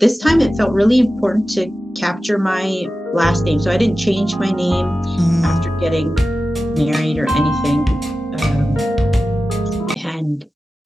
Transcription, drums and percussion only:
6.17 kick, closed hi-hat
6.55 closed hi-hat
6.76 closed hi-hat
6.93 cross-stick, closed hi-hat
7.29 closed hi-hat
7.65 closed hi-hat
7.87 kick
8.02 cross-stick, closed hi-hat
8.38 closed hi-hat
8.42 cross-stick
8.79 cross-stick, closed hi-hat
8.98 kick
9.13 kick, closed hi-hat
9.51 closed hi-hat
9.72 closed hi-hat
9.89 cross-stick, closed hi-hat

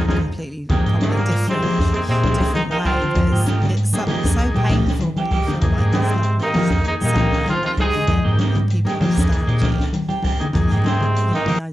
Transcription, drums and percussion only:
0.08 kick, snare, high conga
0.69 kick, snare, closed hi-hat, low conga
0.86 closed hi-hat
1.01 snare, closed hi-hat, high conga
1.17 snare, closed hi-hat
1.31 closed hi-hat
1.48 snare, closed hi-hat, high conga
1.63 open hi-hat, high conga, low conga
1.79 kick, snare
1.94 closed hi-hat
2.24 kick, snare, closed hi-hat, high conga
2.40 kick, snare
2.54 closed hi-hat, high conga
2.71 closed hi-hat
2.85 kick, closed hi-hat, high conga
3.01 closed hi-hat
3.15 kick, closed hi-hat, low conga
3.46 snare, closed hi-hat, high conga
3.62 snare, closed hi-hat, low conga
3.77 closed hi-hat
3.93 snare, closed hi-hat, high conga
4.07 snare, open hi-hat, high conga, low conga
4.24 kick, snare, closed hi-hat
4.39 kick, closed hi-hat
4.54 closed hi-hat, high conga
4.69 kick, snare, closed hi-hat, high conga
4.86 kick, snare, closed hi-hat
4.99 closed hi-hat, high conga
5.16 closed hi-hat, high conga
5.31 kick, open hi-hat, high conga
5.47 snare, closed hi-hat
5.61 kick, closed hi-hat, low conga
5.78 closed hi-hat
5.92 snare, closed hi-hat, high conga
6.08 snare, closed hi-hat
6.23 closed hi-hat
6.39 snare, closed hi-hat
6.54 snare, open hi-hat, high conga, low conga
6.70 kick, snare
6.85 closed hi-hat
7.01 high conga
7.15 kick, snare, closed hi-hat, high conga
7.32 kick, snare
7.46 snare, closed hi-hat, high conga
7.63 closed hi-hat
7.77 kick, closed hi-hat, high conga
7.93 closed hi-hat
8.07 kick, closed hi-hat, low conga
8.39 snare, closed hi-hat, high conga
8.55 closed hi-hat, low conga
8.70 closed hi-hat
8.85 snare, closed hi-hat, high conga
9.01 open hi-hat, high conga, low conga
9.17 kick, snare, closed hi-hat
9.32 kick, closed hi-hat
9.48 closed hi-hat
9.62 kick, snare, closed hi-hat, high conga
9.79 kick, snare, closed hi-hat
9.93 closed hi-hat, high conga
10.09 closed hi-hat, high conga
10.23 kick, snare, open hi-hat, high conga
10.41 closed hi-hat
10.53 kick, closed hi-hat, low conga
10.71 closed hi-hat
10.84 snare, closed hi-hat, high conga
11.01 closed hi-hat, low conga
11.16 closed hi-hat
11.31 snare, closed hi-hat, high conga
11.46 open hi-hat, high conga, low conga

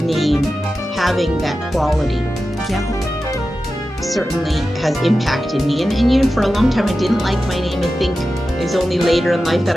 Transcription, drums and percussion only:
0.11 kick, snare, ride
0.31 kick
0.43 kick, hi-hat pedal, ride
0.64 ride
0.75 kick, ride
0.95 snare
1.07 kick, hi-hat pedal, ride
1.27 kick
1.39 kick, ride
1.72 kick, hi-hat pedal, ride
1.92 kick, crash
2.36 kick, hi-hat pedal, ride
2.57 ride
2.69 kick, ride
3.01 kick, hi-hat pedal, ride
3.21 ride
3.33 kick, ride
3.64 kick, hi-hat pedal, ride
3.98 kick, ride
4.30 kick, hi-hat pedal, ride
4.50 kick, crash
4.94 kick, hi-hat pedal, ride
5.26 kick, ride
5.59 kick, hi-hat pedal, ride
5.79 ride
5.90 kick, ride
6.23 kick, hi-hat pedal, ride
6.42 ride
6.55 kick, ride
6.87 kick, hi-hat pedal, ride
7.06 ride
7.19 kick, ride
7.31 snare
7.41 snare
7.51 kick, hi-hat pedal, ride
7.71 ride
7.83 kick, snare, ride
8.04 kick
8.16 kick, hi-hat pedal, ride
8.36 ride
8.48 kick, ride
8.60 snare
8.70 snare
8.81 kick, hi-hat pedal, ride
9.01 snare, ride
9.45 kick, hi-hat pedal, ride
9.65 snare

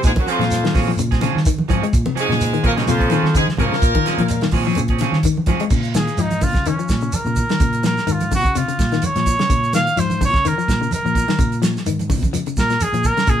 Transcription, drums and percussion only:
0.03 kick, closed hi-hat, shekere
0.16 kick, closed hi-hat, high conga
0.27 closed hi-hat, shekere
0.39 snare, closed hi-hat, low conga
0.51 snare, closed hi-hat, shekere
0.65 snare, closed hi-hat
0.74 kick, snare, open hi-hat, high conga, low conga, shekere
0.98 closed hi-hat, shekere
1.12 kick, snare, closed hi-hat
1.21 closed hi-hat, high conga, shekere
1.37 snare
1.45 kick, closed hi-hat, shekere
1.58 high conga
1.69 kick, closed hi-hat, low conga, shekere
1.83 closed hi-hat
1.93 kick, closed hi-hat, shekere
2.06 high conga
2.17 closed hi-hat, shekere
2.31 snare, high conga
2.41 closed hi-hat, shekere
2.54 closed hi-hat
2.64 kick, closed hi-hat, high conga, low conga, shekere
2.77 snare, closed hi-hat
2.87 closed hi-hat, high conga, shekere
3.01 kick, closed hi-hat
3.10 closed hi-hat, high conga, shekere
3.25 snare
3.35 kick, closed hi-hat, shekere
3.47 snare, high conga
3.57 kick, closed hi-hat, low conga, shekere
3.73 snare
3.82 kick, closed hi-hat, shekere
3.95 kick, closed hi-hat, high conga
4.06 snare, closed hi-hat, shekere
4.18 closed hi-hat, high conga, low conga
4.28 closed hi-hat, shekere
4.41 snare, closed hi-hat
4.51 kick, open hi-hat, high conga, low conga, shekere
4.75 closed hi-hat, shekere
4.88 kick, closed hi-hat
4.98 closed hi-hat, high conga, shekere
5.13 snare
5.23 kick, closed hi-hat, shekere
5.37 high conga
5.46 kick, closed hi-hat, high conga, low conga, shekere
5.60 closed hi-hat
5.70 kick, crash, high conga, shekere
5.84 shekere
5.94 snare, closed hi-hat, high conga, low conga, shekere
6.07 closed hi-hat, shekere
6.18 closed hi-hat, high conga, shekere
6.31 closed hi-hat, high conga, shekere
6.41 kick, open hi-hat, high conga, low conga, shekere
6.54 kick, snare, closed hi-hat, high conga, shekere
6.65 closed hi-hat, high conga, shekere
6.79 shekere
6.89 kick, snare, closed hi-hat, shekere
7.01 shekere
7.12 closed hi-hat, high conga, shekere
7.26 shekere
7.36 kick, closed hi-hat, low conga, shekere
7.49 snare, closed hi-hat, shekere
7.60 kick, closed hi-hat, high conga, shekere
7.73 closed hi-hat, shekere
7.83 snare, closed hi-hat, high conga, shekere
7.97 snare, shekere
8.07 closed hi-hat, high conga, shekere
8.20 closed hi-hat, high conga, shekere
8.31 kick, open hi-hat, high conga, low conga, shekere
8.45 kick, closed hi-hat, shekere
8.55 closed hi-hat, high conga, shekere
8.68 closed hi-hat, shekere
8.79 kick, snare, closed hi-hat, shekere
8.92 snare, closed hi-hat, shekere
9.02 closed hi-hat, high conga, shekere
9.16 snare, closed hi-hat, shekere
9.26 kick, closed hi-hat, low conga, shekere
9.39 snare, closed hi-hat, shekere
9.50 kick, closed hi-hat, shekere
9.64 shekere
9.73 snare, closed hi-hat, high conga, shekere
9.87 closed hi-hat, shekere
9.97 closed hi-hat, high conga, shekere
10.10 closed hi-hat, high conga, shekere
10.21 kick, open hi-hat, high conga, low conga, shekere
10.34 kick, snare, closed hi-hat, shekere
10.45 closed hi-hat, high conga, shekere
10.59 shekere
10.68 kick, snare, closed hi-hat, shekere
10.83 shekere
10.91 closed hi-hat, high conga, shekere
11.06 shekere
11.15 kick, closed hi-hat, low conga, shekere
11.28 snare, closed hi-hat, shekere
11.39 kick, closed hi-hat, high conga, shekere
11.52 closed hi-hat, shekere
11.62 snare, closed hi-hat, high conga, shekere
11.77 snare, shekere
11.86 closed hi-hat, high conga, shekere
11.99 closed hi-hat, high conga, shekere
12.10 kick, open hi-hat, high conga, low conga, shekere
12.23 kick, closed hi-hat, high conga, shekere
12.34 closed hi-hat, high conga, low conga, shekere
12.46 closed hi-hat, shekere
12.57 kick, snare, closed hi-hat, shekere
12.70 snare, closed hi-hat, shekere
12.81 closed hi-hat, high conga, shekere
12.94 closed hi-hat, shekere
13.04 kick, closed hi-hat, low conga, shekere
13.17 snare, closed hi-hat, shekere
13.27 kick, closed hi-hat, high conga, shekere

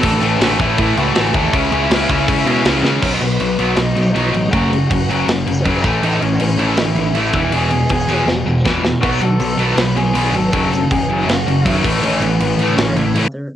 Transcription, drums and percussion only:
0.03 kick, crash
0.22 crash
0.41 snare, crash
0.59 kick, crash
0.78 kick, crash
0.98 crash
1.15 snare, crash
1.34 kick, crash
1.53 kick, crash
1.72 crash
1.91 snare, crash
2.10 kick, crash
2.28 kick, crash
2.47 crash
2.65 snare, crash
2.85 snare
3.02 kick, crash
3.21 crash
3.40 crash
3.59 crash
3.76 snare, crash
3.96 crash
4.16 crash
4.34 crash
4.53 kick, crash
4.73 crash
4.91 kick, crash
5.10 crash
5.28 snare, crash
5.47 crash
5.65 kick, crash
5.84 kick, crash
6.03 crash
6.22 crash
6.40 crash
6.59 crash
6.77 snare, crash
6.96 crash
7.15 crash
7.33 kick, crash
7.52 crash
7.70 crash
7.89 kick, crash
8.08 crash
8.28 snare
8.65 kick, snare
8.85 snare
9.03 kick, crash
9.21 crash
9.40 crash
9.59 crash
9.78 snare, crash
9.97 crash
10.15 crash
10.35 crash
10.54 kick, crash
10.73 crash
10.91 kick, crash
11.10 crash
11.29 snare, crash
11.48 crash
11.66 kick, crash
11.84 kick, crash
12.03 crash
12.22 crash
12.40 crash
12.59 crash
12.78 snare, crash
12.96 crash
13.15 crash

